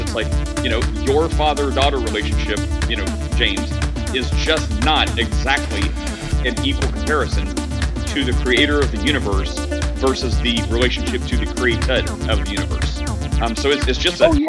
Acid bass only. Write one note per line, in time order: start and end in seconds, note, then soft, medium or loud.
0.07 0.15 G3 medium
0.21 0.27 D3 medium
0.32 0.44 D3 loud
0.46 0.52 D4 medium
0.57 0.65 D4 loud
0.71 0.80 D4 medium
0.82 0.90 D3 loud
0.96 1.08 D4 medium
1.07 1.15 G3 medium
1.21 1.27 D3 medium
1.32 1.44 D3 loud
1.46 1.52 D4 medium
1.57 1.65 D4 loud
1.71 1.80 D4 medium
1.82 1.90 D3 loud
1.96 2.09 D4 medium
2.07 2.15 G3 medium
2.21 2.27 D3 medium
2.32 2.44 D3 loud
2.46 2.52 D4 medium
2.57 2.65 D4 loud
2.71 2.80 D4 medium
2.82 2.90 D3 loud
2.96 3.09 D4 medium
3.07 3.15 G3 medium
3.21 3.27 D3 medium
3.32 3.43 D3 loud
3.46 3.52 D4 medium
3.57 3.65 D4 loud
3.71 3.80 D4 medium
3.82 3.90 D3 loud
3.96 4.09 D4 medium
4.07 4.15 G3 medium
4.21 4.27 D3 medium
4.32 4.44 D3 loud
4.46 4.52 D4 medium
4.57 4.65 D4 loud
4.71 4.80 D4 medium
4.82 4.90 D3 loud
4.96 5.09 D4 medium
5.07 5.15 G3 medium
5.21 5.27 D3 medium
5.32 5.43 D3 loud
5.46 5.52 D4 medium
5.57 5.65 D4 loud
5.71 5.80 D4 medium
5.82 5.90 D3 loud
5.96 6.09 D4 medium
6.07 6.15 G3 medium
6.21 6.27 D3 medium
6.32 6.44 D3 loud
6.46 6.52 D4 medium
6.57 6.65 D4 loud
6.71 6.80 D4 medium
6.82 6.90 D3 loud
6.96 7.09 D4 medium
7.07 7.15 G3 medium
7.21 7.27 D3 medium
7.32 7.43 D3 loud
7.46 7.52 D4 medium
7.57 7.65 D4 loud
7.71 7.80 D4 medium
7.82 7.90 D3 loud
7.96 8.09 D4 medium
8.07 8.15 G3 medium
8.21 8.27 D3 medium
8.32 8.44 D3 loud
8.46 8.52 D4 medium
8.57 8.65 D4 loud
8.71 8.80 D4 medium
8.82 8.90 D3 loud
8.96 9.09 D4 medium
9.07 9.15 G3 medium
9.21 9.27 D3 medium
9.32 9.44 D3 loud
9.46 9.52 D4 medium
9.57 9.65 D4 loud
9.71 9.80 D4 medium
9.82 9.90 D3 loud
9.96 10.09 D4 medium
10.07 10.15 G3 medium
10.21 10.27 D3 medium
10.32 10.44 D3 loud
10.46 10.52 D4 medium
10.57 10.65 D4 loud
10.71 10.80 D4 medium
10.82 10.90 D3 loud
10.96 11.09 D4 medium
11.07 11.15 G3 medium
11.21 11.27 D3 medium
11.32 11.44 D3 loud
11.46 11.52 D4 medium
11.57 11.65 D4 loud
11.71 11.80 D4 medium
11.82 11.90 D3 loud
11.96 12.09 D4 medium
12.07 12.15 G3 medium
12.21 12.27 D3 medium
12.32 12.43 D3 loud
12.46 12.52 D4 medium
12.57 12.65 D4 loud
12.71 12.80 D4 medium
12.82 12.90 D3 loud
12.96 13.09 D4 medium
13.07 13.15 G3 medium
13.21 13.27 D3 medium
13.32 13.44 D3 loud
13.46 13.52 D4 medium
13.57 13.62 D4 loud
13.71 13.84 D4 loud
13.82 13.94 D3 medium
13.96 14.02 D3 medium
14.07 14.15 F3 medium
14.21 14.27 E3 medium
14.32 14.38 D3 loud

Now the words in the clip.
It's like you know your father daughter relationship. You know, James is just not exactly an equal comparison to the creator of the universe versus the relationship to the created of the universe. Um, so it's, it's just a oh, yeah.